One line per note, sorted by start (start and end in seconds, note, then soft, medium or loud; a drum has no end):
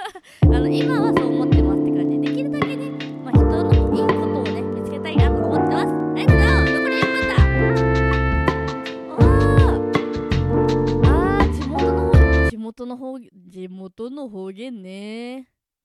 0.41 0.79 D3 loud
0.41 0.80 C4 medium
0.41 0.81 E4 medium
0.41 kick loud
0.46 0.82 F4 medium
0.46 0.83 A4 loud
0.81 closed hi-hat medium
0.96 1.35 D3 medium
0.96 1.36 C4 medium
0.96 1.37 E4 medium
1.01 1.38 F4 medium
1.01 1.38 A4 medium
1.17 cross-stick loud
1.51 2.52 D3 medium
1.51 2.53 C4 medium
1.51 2.54 E4 medium
1.51 kick medium
1.51 closed hi-hat medium
1.56 2.55 F4 medium
1.56 2.55 A4 medium
2.26 closed hi-hat medium
2.62 cross-stick loud
3.00 closed hi-hat medium
3.33 3.72 G2 medium
3.33 3.72 A#3 medium
3.33 3.73 D4 medium
3.33 kick loud
3.38 3.74 F4 medium
3.38 3.75 A4 loud
3.72 kick medium
3.72 closed hi-hat medium
3.92 4.78 G2 medium
3.92 4.78 A#3 medium
3.92 4.79 D4 medium
3.97 4.80 F4 medium
3.97 4.81 A4 medium
4.09 cross-stick loud
4.46 closed hi-hat medium
5.15 5.53 G2 medium
5.15 5.52 A#3 medium
5.15 5.55 D4 medium
5.15 5.37 F5 medium
5.15 kick medium
5.19 5.55 F4 medium
5.19 5.57 A4 medium
5.19 closed hi-hat medium
5.39 5.54 E5 medium
5.52 6.14 D#3 medium
5.52 6.14 A#3 medium
5.52 6.15 C#4 medium
5.52 5.74 F#5 medium
5.57 6.16 F4 medium
5.57 6.17 F#4 medium
5.73 6.23 G#5 medium
6.26 6.60 D2 loud
6.26 7.15 C4 medium
6.26 7.17 E4 medium
6.26 6.89 D5 loud
6.26 kick loud
6.26 shaker medium
6.30 7.17 F4 medium
6.30 7.19 A4 medium
6.47 shaker soft
6.65 closed hi-hat medium
6.65 shaker soft
6.87 7.35 C5 loud
7.01 cross-stick loud
7.01 shaker medium
7.21 muted upright bass stroke soft
7.21 shaker soft
7.33 7.40 F#4 medium
7.38 8.27 C2 medium
7.38 7.71 G4 medium
7.38 kick loud
7.38 closed hi-hat medium
7.38 shaker medium
7.38 shaker soft
7.55 8.55 C4 medium
7.55 8.56 E4 medium
7.59 8.57 F4 medium
7.59 8.58 A4 medium
7.70 7.77 A#4 medium
7.75 8.85 A4 medium
7.75 shaker medium
7.95 shaker medium
8.11 closed hi-hat medium
8.11 high woodblock medium
8.11 shaker soft
8.13 shaker soft
8.32 8.63 D2 medium
8.47 cross-stick loud
8.47 shaker medium
8.48 shaker medium
8.68 high woodblock soft
8.68 shaker medium
8.84 closed hi-hat medium
8.84 shaker soft
8.86 shaker soft
9.18 9.53 G1 loud
9.18 10.08 A#3 loud
9.18 10.09 D4 loud
9.18 kick loud
9.18 shaker medium
9.22 10.10 F4 loud
9.22 10.11 A4 loud
9.40 shaker soft
9.57 kick medium
9.57 closed hi-hat medium
9.57 shaker medium
9.57 shaker soft
9.93 cross-stick loud
9.93 shaker medium
10.13 muted upright bass stroke soft
10.13 shaker soft
10.30 11.20 F1 loud
10.30 closed hi-hat medium
10.30 shaker soft
10.32 shaker medium
10.50 10.88 A#3 medium
10.50 10.89 D4 medium
10.54 10.90 F4 medium
10.54 10.91 A4 loud
10.68 shaker medium
10.87 shaker medium
11.00 11.38 A#3 medium
11.00 11.40 D4 medium
11.00 kick medium
11.04 11.41 F4 medium
11.04 11.42 G4 medium
11.04 closed hi-hat medium
11.04 high woodblock medium
11.04 shaker soft
11.24 11.39 G1 medium
11.40 12.04 D#2 medium
11.40 cross-stick loud
11.40 shaker medium
11.61 high woodblock soft
11.61 shaker soft
11.75 12.02 C#4 medium
11.75 12.03 F4 medium
11.75 closed hi-hat medium
11.75 shaker soft
11.79 12.04 F#4 medium
11.79 12.05 A#4 medium
12.13 12.46 D2 loud
12.13 12.50 C4 medium
12.13 12.50 E4 medium
12.13 12.50 D5 loud
12.13 kick loud
12.13 shaker medium
12.18 12.50 F4 medium
12.18 12.50 A4 medium
12.33 shaker soft